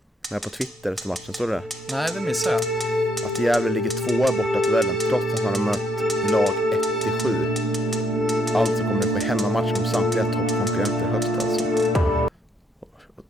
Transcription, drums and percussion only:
0.24 closed hi-hat
0.43 closed hi-hat
0.61 closed hi-hat
0.98 closed hi-hat
1.16 closed hi-hat
1.34 closed hi-hat
1.71 closed hi-hat
1.89 closed hi-hat
2.07 closed hi-hat
2.44 closed hi-hat
2.62 closed hi-hat
2.81 closed hi-hat
3.17 closed hi-hat
3.35 closed hi-hat
3.54 closed hi-hat
3.90 closed hi-hat
4.09 closed hi-hat
4.27 closed hi-hat
4.64 closed hi-hat
4.82 closed hi-hat
5.00 closed hi-hat
5.37 closed hi-hat
5.55 closed hi-hat
5.73 closed hi-hat
6.10 closed hi-hat
6.28 closed hi-hat
6.46 closed hi-hat
6.83 closed hi-hat
7.01 closed hi-hat
7.20 closed hi-hat
7.56 closed hi-hat
7.74 closed hi-hat
7.93 closed hi-hat
8.29 closed hi-hat
8.47 closed hi-hat
8.66 closed hi-hat
9.02 closed hi-hat
9.20 closed hi-hat
9.39 closed hi-hat
9.75 closed hi-hat
9.94 closed hi-hat
10.12 closed hi-hat
10.49 closed hi-hat
10.67 closed hi-hat
10.85 closed hi-hat
11.22 closed hi-hat
11.40 closed hi-hat
11.58 closed hi-hat
11.77 closed hi-hat
11.80 closed hi-hat
11.82 closed hi-hat
11.85 closed hi-hat
11.95 kick, closed hi-hat

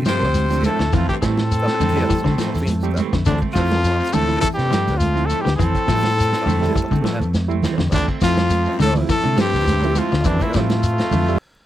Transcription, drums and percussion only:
0.05 snare, closed hi-hat, high conga, shekere
0.21 snare, closed hi-hat, shekere
0.34 closed hi-hat, high conga, shekere
0.50 closed hi-hat, shekere
0.63 closed hi-hat, high conga, shekere
0.79 snare, closed hi-hat, shekere
0.92 kick, snare, closed hi-hat, low conga, shekere
1.09 kick, closed hi-hat, shekere
1.22 kick, snare, closed hi-hat, shekere
1.37 snare, high conga, shekere
1.52 closed hi-hat, shekere
1.67 snare, closed hi-hat, shekere
1.80 open hi-hat, high conga, low conga, shekere
1.97 snare, shekere
2.10 kick, closed hi-hat, shekere
2.25 kick, snare, high conga, shekere
2.38 snare, closed hi-hat, high conga, shekere
2.54 snare, closed hi-hat, shekere
2.67 closed hi-hat, high conga, shekere
2.84 shekere
2.97 closed hi-hat, high conga, shekere
3.13 kick, snare, closed hi-hat, shekere
3.25 kick, closed hi-hat, low conga, shekere
3.42 kick, high conga, shekere
3.55 kick, snare, closed hi-hat, shekere
3.71 snare, closed hi-hat, high conga, shekere
3.84 snare, closed hi-hat, shekere
4.00 shekere
4.13 open hi-hat, high conga, low conga, shekere
4.29 closed hi-hat, shekere
4.42 kick, closed hi-hat, shekere
4.59 snare, closed hi-hat, shekere
4.72 snare, closed hi-hat, high conga, shekere
4.88 snare, closed hi-hat, shekere
5.00 closed hi-hat, high conga, shekere
5.17 closed hi-hat, shekere
5.30 closed hi-hat, shekere
5.46 snare, closed hi-hat, shekere
5.59 kick, closed hi-hat, low conga, shekere
5.75 kick, closed hi-hat, shekere
5.88 kick, snare, closed hi-hat, shekere
6.03 snare, high conga, shekere
6.18 closed hi-hat, shekere
6.33 snare, closed hi-hat, shekere
6.46 open hi-hat, high conga, low conga, shekere
6.62 snare, low conga, shekere
6.76 kick, closed hi-hat, shekere
6.91 kick, high conga, shekere
7.04 snare, closed hi-hat, high conga, shekere
7.21 closed hi-hat, shekere
7.33 snare, high conga, shekere
7.49 high conga, shekere
7.63 snare, low conga, shekere
7.78 snare, low conga, shekere
7.92 kick, crash, low conga, shekere
8.08 kick, shekere
8.21 kick, snare, closed hi-hat, shekere
8.36 snare, closed hi-hat, high conga, shekere
8.50 closed hi-hat, high conga, shekere
8.66 shekere
8.80 open hi-hat, high conga, low conga, shekere
8.95 low conga, shekere
9.09 kick, snare, closed hi-hat, shekere
9.24 closed hi-hat, high conga, shekere
9.37 snare, closed hi-hat, high conga, shekere
9.53 snare, shekere
9.67 closed hi-hat, high conga, shekere
9.83 closed hi-hat, shekere
9.95 closed hi-hat, high conga, shekere
10.12 snare, shekere
10.24 kick, closed hi-hat, low conga, shekere
10.41 kick, closed hi-hat, shekere
10.53 kick, snare, closed hi-hat, shekere
10.70 snare, closed hi-hat, high conga, shekere
10.83 closed hi-hat, shekere
10.98 snare, closed hi-hat, shekere
11.11 open hi-hat, high conga, low conga, shekere
11.28 shekere

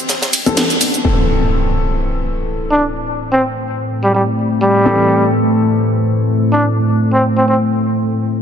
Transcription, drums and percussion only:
0.09 snare, closed hi-hat, ride, shaker
0.22 snare, closed hi-hat, ride, shaker
0.33 open hi-hat, ride, shaker
0.46 closed hi-hat, shaker
0.57 snare, closed hi-hat, ride, shaker
0.70 closed hi-hat, shaker
0.81 open hi-hat, ride, shaker
0.94 closed hi-hat, shaker
1.05 crash

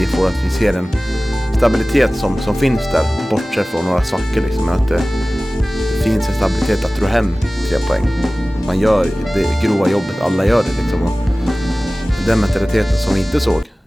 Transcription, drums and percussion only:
0.11 snare, open hi-hat
0.53 snare, open hi-hat
0.73 closed hi-hat
0.93 kick, open hi-hat
1.33 open hi-hat
1.54 kick
1.73 snare, open hi-hat
2.14 open hi-hat
2.37 snare
2.55 open hi-hat
2.96 open hi-hat
3.18 snare
3.37 snare, open hi-hat
3.77 open hi-hat
3.98 kick
4.18 open hi-hat
4.58 open hi-hat
4.79 kick
4.98 snare, open hi-hat
5.21 snare
5.38 open hi-hat
5.60 kick
5.79 open hi-hat
6.01 kick
6.20 open hi-hat
6.42 closed hi-hat
6.61 snare, open hi-hat
7.01 snare, open hi-hat
7.23 closed hi-hat
7.42 kick, open hi-hat
7.81 open hi-hat
8.04 kick
8.23 snare, open hi-hat
8.63 open hi-hat
8.86 snare
9.04 open hi-hat
9.44 open hi-hat
9.67 snare
9.85 snare, open hi-hat
10.26 open hi-hat
10.47 kick
10.66 open hi-hat
11.07 open hi-hat
11.27 kick
11.46 snare, open hi-hat
11.70 snare
11.87 open hi-hat
12.09 kick
12.28 open hi-hat
12.50 kick
12.69 open hi-hat
12.90 kick
13.09 snare, open hi-hat
13.50 open hi-hat

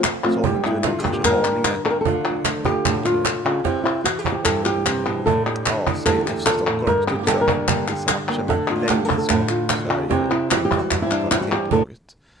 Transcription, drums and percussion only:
0.04 cajon slap, clap
0.24 clap
0.44 cajon bass
0.83 cajon slap, clap
1.05 cajon bass
1.25 cajon bass, cajon slap, clap
1.44 clap
1.64 cajon slap, clap
2.05 cajon bass
2.25 cajon slap
2.45 cajon slap, clap
2.65 cajon bass, clap
2.85 cajon bass, clap
3.06 clap
3.25 cajon slap, clap
3.65 cajon bass, cajon slap
3.86 cajon slap
4.06 cajon slap, clap
4.25 cajon bass, clap
4.45 cajon bass, cajon slap, clap
4.65 clap
4.86 cajon slap, clap
5.06 clap
5.27 cajon bass
5.47 cajon slap
5.66 cajon slap, clap
5.87 cajon bass
6.06 cajon bass, cajon slap, clap
6.27 clap
6.46 cajon slap, clap
6.87 cajon bass, cajon slap
7.09 cajon slap
7.28 cajon slap, clap
7.48 cajon bass
7.68 cajon bass, clap
7.88 clap
8.08 cajon slap, clap
8.50 cajon bass, cajon slap
8.71 cajon slap
8.88 cajon slap, clap
9.10 cajon bass
9.29 cajon bass, cajon slap, clap
9.49 clap
9.69 cajon slap, clap
10.11 cajon bass, cajon slap
10.31 cajon slap
10.51 cajon slap, clap
10.71 cajon bass, clap
10.91 cajon bass, cajon slap, clap
11.11 clap
11.31 cajon slap, clap
11.52 clap
11.71 cajon bass

